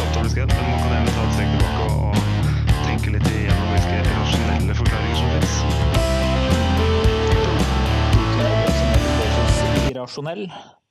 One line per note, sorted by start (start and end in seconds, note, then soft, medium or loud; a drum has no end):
0.00 0.21 D#1 medium
0.00 0.21 D#2 medium
0.22 0.48 D1 medium
0.22 0.44 D2 medium
0.22 closed hi-hat medium
0.49 1.01 D#1 medium
0.49 1.03 D#2 loud
0.49 kick medium
0.49 closed hi-hat medium
0.78 closed hi-hat medium
1.04 1.55 D1 medium
1.04 1.58 D2 medium
1.04 snare loud
1.04 closed hi-hat medium
1.33 closed hi-hat medium
1.59 1.85 D1 medium
1.59 1.85 D2 loud
1.59 kick medium
1.59 closed hi-hat medium
1.85 2.11 D1 medium
1.85 2.08 D2 medium
1.85 closed hi-hat medium
2.12 2.38 G#1 medium
2.12 2.40 G#2 loud
2.12 closed hi-hat medium
2.17 snare loud
2.40 2.66 D1 medium
2.40 2.62 D2 medium
2.40 closed hi-hat medium
2.67 2.94 D1 medium
2.67 2.94 D2 medium
2.67 kick loud
2.67 closed hi-hat medium
2.95 3.21 D1 medium
2.95 3.17 D2 medium
2.95 closed hi-hat medium
3.20 3.48 D1 medium
3.20 3.43 D2 medium
3.20 closed hi-hat medium
3.25 snare loud
3.49 4.01 F1 medium
3.49 4.02 F2 loud
3.49 kick medium
3.49 closed hi-hat medium
3.77 kick loud
3.77 closed hi-hat medium
4.02 4.30 D1 medium
4.02 4.30 D2 medium
4.02 kick medium
4.02 closed hi-hat medium
4.31 4.57 D#1 medium
4.31 4.57 D#2 medium
4.31 snare loud
4.31 closed hi-hat medium
4.57 4.84 D1 medium
4.57 4.80 D2 medium
4.57 closed hi-hat medium
4.85 5.37 D#1 medium
4.85 5.39 D#2 medium
4.85 kick loud
4.85 closed hi-hat medium
5.14 closed hi-hat medium
5.40 5.91 D1 medium
5.40 5.93 D2 medium
5.40 snare loud
5.40 closed hi-hat medium
5.69 snare medium
5.82 floor tom medium
5.93 6.40 C2 loud
5.93 6.19 C3 loud
5.93 6.19 G3 loud
5.93 6.20 C4 loud
5.93 7.03 C4 medium
5.93 6.34 E4 loud
5.93 7.03 G4 medium
5.93 7.02 D5 medium
5.93 6.38 E5 loud
5.93 kick loud
5.93 crash loud
5.93 crash medium
6.20 6.47 C3 medium
6.20 6.47 G3 medium
6.20 6.48 C4 medium
6.20 crash medium
6.36 6.74 C4 medium
6.36 6.78 C5 loud
6.48 6.94 E1 loud
6.48 6.75 C3 medium
6.48 6.76 G3 medium
6.48 6.76 C4 loud
6.48 snare loud
6.48 crash medium
6.76 7.02 C3 medium
6.76 7.02 G3 medium
6.76 7.55 A3 medium
6.76 7.02 C4 loud
6.76 7.55 A4 medium
6.76 crash medium
7.03 7.27 D1 medium
7.03 7.29 D2 medium
7.03 7.29 A2 medium
7.03 7.31 D3 medium
7.03 8.11 D4 medium
7.03 9.89 A4 medium
7.03 8.12 E5 medium
7.03 kick medium
7.03 crash medium
7.30 7.54 D1 medium
7.30 7.55 D2 medium
7.30 7.56 A2 medium
7.30 7.57 D3 medium
7.30 kick medium
7.30 crash medium
7.56 7.81 C2 loud
7.56 7.84 D2 loud
7.56 7.85 A2 medium
7.56 7.85 D3 loud
7.56 snare loud
7.56 crash medium
7.85 8.09 D1 medium
7.85 8.11 D2 medium
7.85 8.11 A2 medium
7.85 8.11 D3 loud
7.85 crash medium
8.12 8.58 A1 loud
8.12 8.38 A2 loud
8.12 8.38 E3 loud
8.12 8.39 A3 loud
8.12 8.95 A3 medium
8.12 8.94 E4 medium
8.12 kick loud
8.12 crash medium
8.39 8.65 A2 medium
8.39 8.66 E3 medium
8.39 8.67 A3 medium
8.39 8.92 E4 loud
8.39 8.95 E5 loud
8.39 crash medium
8.66 8.91 C#2 loud
8.66 8.92 A2 medium
8.66 8.93 E3 loud
8.66 8.93 A3 loud
8.66 snare loud
8.66 crash medium
8.91 9.17 D1 medium
8.91 9.19 D2 loud
8.91 9.19 A2 loud
8.91 9.19 D3 loud
8.91 9.89 D4 medium
8.91 9.89 E5 medium
8.91 kick loud
8.91 crash loud
8.96 9.89 D5 loud
9.20 9.46 D2 medium
9.20 9.46 A2 loud
9.20 9.47 D3 medium
9.20 crash medium
9.24 9.46 D1 medium
9.47 9.71 D1 medium
9.47 9.73 D2 medium
9.47 9.74 A2 medium
9.47 9.74 D3 loud
9.47 kick medium
9.47 crash medium
9.63 snare soft
9.74 9.89 C2 medium
9.74 9.89 D2 medium
9.74 9.89 A2 loud
9.74 9.89 D3 loud
9.74 snare loud
9.74 crash medium